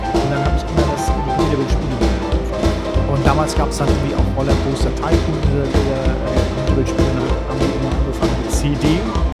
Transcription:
0.02 A1 F4 A4 C5 F5 G5 A5, snare
0.07 C4
0.13 A1 F3 C4 F4 A4 C5 F5 A5, snare, hi-hat pedal
0.34 C4 F4 A4 C5 F5 A5, muted upright bass stroke, snare
0.45 C2 F3 C4 F4 A4 C5 F5 A5, kick, snare
0.64 F4 A4 C5 F5 A5, muted upright bass stroke, snare
0.69 C4
0.76 D2 F3 C4 F4 A4 C5 F5 A5 C6, snare, hi-hat pedal
0.87 A5
0.96 C4 F4 A4 C5 F5 G5 A5, muted upright bass stroke, snare
1.07 C2 C3 G3 C4 E4 G4 C5 E5 G5 C6, kick, snare
1.18 A5
1.27 E2 C4 E4 G4 C5 E5 G5, snare
1.38 F#1 C3 G3 C4 E4 G4 C5 E5 G5 C6, snare, hi-hat pedal
1.58 E4 G4 C5 E5 G5, muted upright bass stroke, snare
1.62 C4
1.69 G1 G3 B3 D4 B4 D5 G5, kick, snare
1.74 G4
1.80 snare
1.89 G3 B3 D4 G4 B4 D5 G5, muted upright bass stroke, snare
2.00 B1 G2 D3 G3 B3 D4 G4 B4 D5 G5, snare, hi-hat pedal
2.20 B3 D4 G4 B4 D5 A5, muted upright bass stroke, snare
2.24 G3
2.31 C2 C3 E3 G3 C4 E4 G4, kick, snare
2.49 E2 G4 C5 D5, snare
2.54 C4 D#5
2.58 snare
2.63 E2 C3 G3 C4 E4 G4 C5 D#5, kick, snare, hi-hat pedal
2.83 E4 G4 C5 D#5, muted upright bass stroke, snare
2.87 C4
2.94 G2 E3 G3 C4 E4 G4 C5, kick, snare
3.13 C4 E4 G4 C5, muted upright bass stroke, snare
3.20 snare
3.25 E2 C3 G3 C4 E4 G4 C5, kick, snare, hi-hat pedal
3.45 C4 G4 A#4, muted upright bass stroke, snare
3.51 snare
3.56 C2 C3 G3 C4 E4 G4 A#4, kick, snare
3.76 E2 C4 E4 G4 A#4, snare
3.82 snare
3.87 E2 C3 G3 C4 E4 G4 C5, kick, snare, hi-hat pedal
4.06 E3 G3 C4 E4 G4, muted upright bass stroke, snare
4.18 G2 G3 C4 E4 G4, kick, snare
4.38 C4 E4 G4, muted upright bass stroke, snare
4.44 snare
4.49 E2 C3 G3 C4 E4 G4, kick, snare, hi-hat pedal
4.69 C4 E4 G4, muted upright bass stroke, snare
4.75 snare
4.80 C2 C3 E3 G3 C4 E4 G4, kick, snare
4.99 E2 C4 E4 G4, snare
5.06 snare
5.11 E2 C3 G3 C4 E4 G4, kick, snare, hi-hat pedal
5.31 C4 E4 G4, snare
5.42 G2 G3 C4 E4 G4, kick, snare
5.62 E3 G3 C4 E4 G4, muted upright bass stroke, snare
5.69 snare
5.73 E2 C3 G3 C4 E4 G4, kick, snare, hi-hat pedal
5.93 C4 E4 G4, snare
6.00 snare
6.05 C2 C3 E3 G3 C4 E4 G4, kick, snare
6.22 E2 G4 C5 D5
6.26 C4 E4 D#5, snare
6.31 snare
6.35 E2 C3 G3 C4 E4 G4 C5 D#5, kick, snare, hi-hat pedal
6.55 C4 E4 G4 C5 D#5, muted upright bass stroke, snare
6.67 G2 G3 C4 E4 G4 C5, kick, snare
6.87 C4 E4 G4 C5, muted upright bass stroke, snare
6.97 E2 C3 G3 C4 E4 G4 C5, kick, snare, hi-hat pedal
7.17 C4 E4 G4 A#4, muted upright bass stroke, snare
7.24 F3, snare
7.29 F1 C4 F4 A4 C5, kick, snare
7.48 A1 C4 F4 A4 C5, snare
7.55 snare
7.59 A1 F3 C4 F4 A4 C5, kick, snare, hi-hat pedal
7.80 F3 A3 C4 F4 A4, muted upright bass stroke, snare
7.90 C2 F3 C4 F4 A4, kick, snare
8.10 C4 F4 A4, muted upright bass stroke, snare
8.21 A1 F3 C4 F4 A4, kick, snare, hi-hat pedal
8.40 C4 F4 A4, muted upright bass stroke, snare
8.48 snare
8.52 F1 F3 A3 C4 F4 A4, kick, snare
8.72 A1 C4 F4 A4, snare
8.79 snare
8.84 A1 F3 C4 F4 A4, kick, snare, hi-hat pedal
9.03 C4 A4 D6, muted upright bass stroke, snare
9.12 C2 F3 C4 B5, kick, snare
9.17 F4 A4 C6

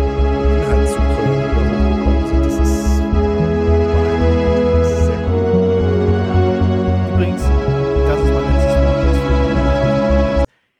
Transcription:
Already playing: C#2 G#3 C#4 E4 G#4 C#5 E5 G#5
0.18 C#2
0.44 C#2
0.72 C#2
0.98 C#2 G#4
1.26 C#3
1.52 C#2 F#4
1.79 C#2
2.06 C#2 E4
2.33 C#2
2.59 C#2 E4
2.86 C#2
3.12 E2 B3 G#4 E5 G#5, taiko
3.40 E3
3.68 E2
3.93 E2
4.18 E2 B4
4.47 E2
4.74 E2
5.00 E2
5.26 F#2 F#3 A#3 C#4 F#4 A#4 C#5 F#5
5.53 F#3
5.80 F#2 G#4
6.08 F#2
6.34 F#2 F#4
6.61 F#2
6.87 F#2
7.15 F#2
7.41 C#2 G#3 C#4 E4 G#4 E5 G#5, taiko
7.68 C#3
7.95 C#2
8.22 C#2
8.49 C#2 C#5
8.75 C#2
9.03 C#2 B4
9.29 C#2
9.55 C#2 C#5, taiko
9.83 C#3
10.09 C#2
10.36 C#2

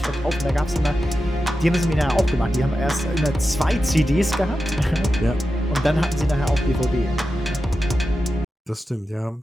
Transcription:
Already playing: A#1 C#3 F3 G#3 F4
0.04 clap, closed hi-hat
0.13 struck metal
0.31 struck metal
0.40 closed hi-hat
0.49 kick
0.58 closed hi-hat
0.76 A#1, kick, closed hi-hat
0.85 struck metal
1.03 kick
1.11 closed hi-hat
1.47 clap, closed hi-hat, struck metal
1.65 G#1
1.74 struck metal
1.83 closed hi-hat
1.92 kick
2.01 G#1, kick, closed hi-hat
2.10 struck metal
2.18 A#1 C4 D#4, kick, closed hi-hat
2.28 struck metal
2.54 closed hi-hat
2.90 clap, closed hi-hat
2.99 struck metal
3.17 struck metal
3.26 closed hi-hat
3.35 kick
3.44 closed hi-hat
3.61 A#1, kick, closed hi-hat
3.71 struck metal
3.88 kick
3.97 closed hi-hat
4.33 clap, closed hi-hat, struck metal
4.51 G#1
4.60 struck metal
4.66 closed hi-hat, struck metal
4.72 struck metal
4.78 kick
4.82 closed hi-hat
4.86 G#1, kick
4.96 struck metal
5.04 A#1 F4, kick, closed hi-hat
5.14 struck metal
5.40 closed hi-hat
5.76 clap, closed hi-hat
5.85 struck metal
6.03 struck metal
6.12 closed hi-hat
6.21 kick
6.29 closed hi-hat
6.47 A#1, kick, closed hi-hat
6.56 struck metal
6.74 kick
6.83 closed hi-hat
7.19 clap, closed hi-hat, struck metal
7.37 G#1
7.46 struck metal
7.55 closed hi-hat
7.64 kick
7.72 G#1, kick, closed hi-hat
7.82 struck metal
7.90 A#1 A#3 C4, kick, closed hi-hat
8.00 struck metal
8.26 closed hi-hat

